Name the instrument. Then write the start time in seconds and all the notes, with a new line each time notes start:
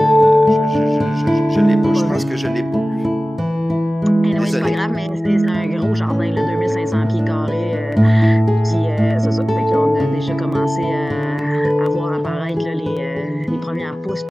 nylon-string guitar
Already playing: D3 A3 D4 A4
0.22 D4
0.47 A3
0.75 D4
1.00 D3
1.27 E4
1.55 G#3
1.84 E4
2.15 C#3
2.45 E4
2.74 A3
3.05 E4
3.38 E3
3.70 E4
4.02 G#3
4.32 E4
4.65 G#4
4.95 E4
5.25 G#3
5.54 E4
5.82 A2
6.10 C#4
6.37 A4
6.65 C#4
6.92 A2
7.19 D4
7.48 B4
7.73 D4
7.97 A2
8.22 E4
8.47 G#4
8.73 E4
8.98 A2
9.23 C#4
9.48 A4
9.74 C#4
10.00 C#3
10.28 E4
10.55 A4
10.83 E4
11.10 D3
11.38 A4
11.65 B4
11.95 A4
12.25 E3
12.57 G#4
12.86 B4
13.16 G#4
13.47 B3
13.79 G#4
14.09 B4